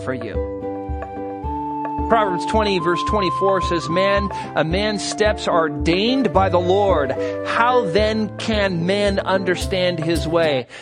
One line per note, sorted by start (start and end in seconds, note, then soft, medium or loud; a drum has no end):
0.00 1.40 G2 medium
0.00 0.30 E5 medium
0.21 bombo rim soft
0.34 0.61 D4 soft
0.34 0.61 G4 soft
0.34 0.61 B4 medium
0.34 bombo low medium
0.61 1.15 D4 soft
0.61 1.15 G4 soft
0.61 1.15 B4 medium
0.61 1.44 G5 medium
0.75 bombo rim soft
0.89 bombo low medium
1.02 bombo rim medium
1.16 1.43 D4 soft
1.16 1.43 G4 soft
1.16 1.43 B4 medium
1.16 bombo rim soft
1.30 bombo rim soft
1.43 3.03 D3 medium
1.43 2.80 A5 loud
1.43 bombo low medium
1.71 bombo rim soft
1.85 bombo rim medium
1.98 2.24 D4 soft
1.98 2.25 F4 soft
1.98 2.25 A4 soft
1.98 bombo rim soft
1.98 bombo low medium
2.12 bombo rim soft
2.25 2.78 D4 soft
2.25 2.78 F4 soft
2.25 2.79 A4 medium
2.25 bombo rim soft
2.54 bombo low medium
2.67 bombo rim soft
2.79 3.06 D4 soft
2.79 3.07 F4 soft
2.79 3.07 A4 medium
2.79 3.80 C6 loud
2.94 bombo rim soft
3.07 4.67 C3 medium
3.07 bombo low medium
3.49 bombo rim soft
3.62 3.87 C4 soft
3.62 3.88 E4 soft
3.62 3.88 G4 soft
3.62 bombo low medium
3.80 3.90 D6 medium
3.88 4.42 C4 soft
3.88 4.42 E4 soft
3.88 4.42 G4 medium
3.88 4.29 C6 medium
4.03 bombo rim soft
4.16 bombo low medium
4.29 4.44 A5 medium
4.29 bombo rim soft
4.43 4.70 C4 soft
4.43 4.70 E4 soft
4.43 4.70 G4 medium
4.43 4.69 G5 medium
4.43 bombo rim soft
4.58 bombo rim soft
4.70 6.30 D3 medium
4.70 5.75 F5 medium
4.70 bombo low medium
5.12 bombo rim soft
5.24 5.51 D4 soft
5.24 5.51 F4 soft
5.24 5.52 A4 soft
5.24 bombo low medium
5.52 6.04 D4 medium
5.52 6.05 F4 soft
5.52 6.05 A4 medium
5.66 bombo rim soft
5.80 bombo low medium
5.93 bombo rim soft
6.05 6.33 D4 medium
6.05 6.33 F4 soft
6.05 6.33 A4 medium
6.05 6.32 D5 loud
6.05 bombo rim soft
6.21 bombo rim soft
6.33 7.93 G2 medium
6.33 7.18 E5 loud
6.33 bombo low medium
6.88 7.14 D4 soft
6.88 7.14 G4 soft
6.88 7.14 B4 medium
6.88 bombo low medium
7.15 7.68 D4 soft
7.15 7.68 G4 soft
7.15 7.69 B4 medium
7.15 8.00 D5 loud
7.30 bombo rim soft
7.57 bombo rim medium
7.69 7.96 D4 soft
7.69 7.96 G4 soft
7.69 7.97 B4 medium
7.69 bombo rim soft
7.85 bombo rim soft
7.97 9.57 A2 medium
7.97 9.07 C5 medium
7.97 bombo low medium
8.12 bombo rim soft
8.39 bombo rim soft
8.52 8.78 C4 soft
8.52 8.79 E4 soft
8.52 8.79 A4 soft
8.52 bombo low medium
8.79 9.32 C4 medium
8.79 9.32 E4 soft
8.79 9.33 A4 soft
8.93 bombo rim soft
9.07 bombo low medium
9.20 bombo rim soft
9.34 9.60 C4 soft
9.34 9.60 E4 soft
9.34 9.61 A4 soft
9.34 9.53 D5 medium
9.54 9.63 G5 medium
9.61 10.61 C3 medium
9.61 10.44 E5 medium
9.61 bombo low medium
9.61 shaker medium
10.02 bombo rim medium
10.15 10.42 C4 soft
10.15 10.42 E4 soft
10.15 10.43 G4 soft
10.15 bombo low medium
10.15 shaker medium
10.43 10.61 C4 soft
10.43 10.61 E4 soft
10.43 10.61 G4 medium
10.43 10.61 G5 loud
10.43 shaker soft
10.56 bombo rim soft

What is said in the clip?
for you? Proverbs 20 verse 24 says, man, a man's steps are ordained by the Lord. How then can men understand his way?